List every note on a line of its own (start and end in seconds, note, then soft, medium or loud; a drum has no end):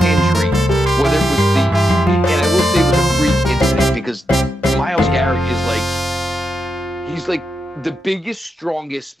0.00 0.48 F2 medium
0.00 0.29 F3 medium
0.00 0.29 F4 medium
0.00 0.33 C5 loud
0.00 0.29 F5 medium
0.00 high conga loud
0.17 high conga soft
0.17 low conga medium
0.17 low agogo loud
0.17 claves medium
0.34 0.63 A3 medium
0.34 0.63 A4 medium
0.34 0.42 A#4 loud
0.34 0.63 C5 medium
0.34 high conga soft
0.52 1.32 C2 medium
0.52 0.68 A4 loud
0.52 high conga medium
0.52 low timbale medium
0.52 low agogo medium
0.69 0.97 G3 medium
0.69 0.98 G4 medium
0.69 0.85 A4 medium
0.69 0.98 A#4 medium
0.69 high conga medium
0.86 1.02 G4 loud
0.86 high conga soft
0.86 low agogo loud
0.86 claves medium
1.04 1.32 E3 medium
1.04 1.32 E4 medium
1.04 1.69 G4 loud
1.04 1.32 E5 medium
1.04 high conga soft
1.21 high conga loud
1.21 low timbale medium
1.21 low agogo medium
1.38 1.70 G2 loud
1.38 1.52 G3 medium
1.38 1.52 G4 medium
1.38 1.53 A#4 medium
1.38 high conga soft
1.38 low agogo loud
1.38 claves medium
1.55 1.69 E3 medium
1.55 1.70 E4 medium
1.55 1.70 E5 medium
1.55 high conga soft
1.71 1.88 G2 medium
1.71 2.01 E3 medium
1.71 2.01 E4 medium
1.71 2.06 G4 loud
1.71 2.01 E5 medium
1.71 high conga soft
1.71 low agogo medium
1.89 2.70 F2 loud
1.89 high conga medium
1.89 low timbale medium
1.89 low agogo loud
1.89 claves medium
2.06 2.21 F3 medium
2.06 2.21 F4 medium
2.06 2.21 F5 medium
2.06 high conga medium
2.24 2.38 F3 medium
2.24 2.38 F4 medium
2.24 2.41 A4 loud
2.24 2.39 F5 medium
2.24 cowbell loud
2.24 high conga soft
2.24 low agogo medium
2.41 2.70 A3 medium
2.41 2.70 A4 medium
2.41 2.70 C5 medium
2.41 2.90 D5 loud
2.41 high conga soft
2.59 cowbell medium
2.59 high conga loud
2.59 low timbale medium
2.59 low agogo loud
2.59 claves medium
2.75 3.23 C2 loud
2.75 3.04 F3 medium
2.75 3.05 F4 medium
2.75 3.05 F5 loud
2.75 cowbell medium
2.75 high conga loud
2.92 3.41 C5 loud
2.92 cowbell loud
2.92 high conga soft
2.92 low conga medium
2.92 low agogo loud
2.92 claves medium
3.10 3.38 A3 medium
3.10 3.38 A4 medium
3.10 3.38 C5 medium
3.10 high conga soft
3.10 low conga medium
3.27 3.59 C2 loud
3.27 cowbell medium
3.27 high conga medium
3.27 low timbale medium
3.27 low agogo medium
3.44 3.59 G3 medium
3.44 3.59 G4 medium
3.44 3.59 A#4 medium
3.44 3.61 A#4 medium
3.44 high conga medium
3.61 3.74 C2 loud
3.61 3.72 C4 loud
3.61 3.73 E4 loud
3.61 3.73 G4 loud
3.61 3.71 G4 loud
3.61 cowbell loud
3.61 high conga loud
3.61 high timbale loud
3.61 claves loud
3.78 3.91 C2 loud
3.78 3.90 C4 loud
3.78 3.90 E4 loud
3.78 3.90 G4 loud
3.78 3.88 G4 loud
3.78 cowbell loud
3.78 high conga loud
3.78 high timbale loud
3.78 claves loud
4.29 4.43 C2 loud
4.29 4.41 C4 loud
4.29 4.41 E4 loud
4.29 4.41 G4 loud
4.29 4.40 G4 loud
4.29 cowbell loud
4.29 high conga loud
4.29 high timbale loud
4.29 claves loud
4.63 4.77 C2 loud
4.63 4.76 C4 loud
4.63 4.76 E4 loud
4.63 4.76 G4 loud
4.63 4.73 G4 loud
4.63 cowbell loud
4.63 high conga loud
4.63 high timbale loud
4.63 claves loud
4.98 7.96 F1 loud
4.98 7.95 F3 loud
4.98 7.96 C4 medium
4.98 7.96 F4 medium
4.98 7.97 F4 loud
4.98 7.96 A4 medium
4.98 7.96 C5 medium
4.98 7.96 F5 loud
4.98 low bongo loud
4.98 low conga loud
4.98 low timbale loud
4.98 claves loud